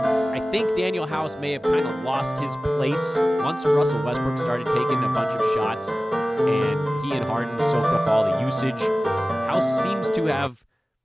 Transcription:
<<
  \new Staff \with { instrumentName = "Harpsichord" } { \time 3/4 \key f \major \tempo 4 = 121 << { f'2 r4 | a'16 bes'16 c''8 d''8 c''4 bes'8 | a'8 g'8 a'8 bes'8 c''4 | bes'16 c''16 d''8 e''8 d''4 c''8 |
bes'8 a'8 bes'8 c''8 d''4 | \key bes \lydian bes'16 c''16 d''8 e''8 d''4 c''8 | bes'16 c''16 d''8 e''8 d''4 c''8 | } \\ { a2. | c'2. | c'2. | g'2. |
g'2. | f'2. | g'2. | } >> }
  \new Staff \with { instrumentName = "Harpsichord" } { \clef bass \time 3/4 \key f \major f,4 a,4 g,4 | f4 c4 d8 e8 | f4 d4 c8 e8 | d8 c8 bes,8 a,8 g,8 a,8 |
bes,8 c8 d4 c8 bes,8 | \key bes \lydian d8 e8 d8 c8 bes,8 a,8 | g,8 bes,8 c8 bes,8 a,8 g,8 | }
>>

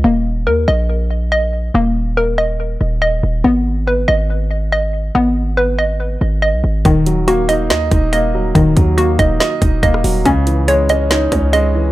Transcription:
<<
  \new Staff \with { instrumentName = "Synth pluck" } { \time 4/4 \key ees \phrygian \tempo 4 = 141 bes4 bes'8 ees''4. ees''4 | bes4 bes'8 ees''4. ees''4 | ces'4 ces''8 ees''4. ees''4 | ces'4 ces''8 ees''4. ees''4 |
ees4 ges'8 ees''4. ees''4 | ees4 ges'8 ees''4. ees''4 | des'4 des''8 ees''4. ees''4 | }
  \new Staff \with { instrumentName = "Grand piano" } { \time 4/4 \key ees \phrygian r1 | r1 | r1 | r1 |
ees8 ges8 bes8 ees'8 ees''8 ees'8 bes8 ges8 | ees8 ges8 bes8 ees'8 ees''8 ees'8 bes8 ges8 | des8 fes8 aes8 des'8 ees'8 des'8 aes8 fes8 | }
  \new Staff \with { instrumentName = "808-style bass" } { \clef bass \time 4/4 \key ees \phrygian ees,,4 ees,8 bes,,2~ bes,,8 | ees,,2~ ees,,8 ees,,4 ees,,8 | aes,,4. aes,,2~ aes,,8 | aes,,2~ aes,,8 aes,,8. ces,16 aes,,8 |
ees,,2 ees,8 ees,,4. | ees,,8 ees,4 ees,,8 r8 ees,,8 ees,,8 ees,,8 | des,2~ des,8 des,4. | }
  \new DrumStaff \with { instrumentName = "Drums" } \drummode { \time 4/4 r4 r4 r4 r4 | r4 r4 r4 r4 | r4 r4 r4 r4 | r4 r4 r4 r4 |
<hh bd>8 hh8 hh8 hh8 <hh sn>8 <hh bd>8 hh4 | <hh bd>8 <hh bd>8 hh8 <hh bd>8 <hh sn>8 <hh bd>8 <hh bd>16 ss16 hho8 | <hh bd>8 hh8 hh8 hh8 <hh sn>8 <hh bd>8 hh4 | }
>>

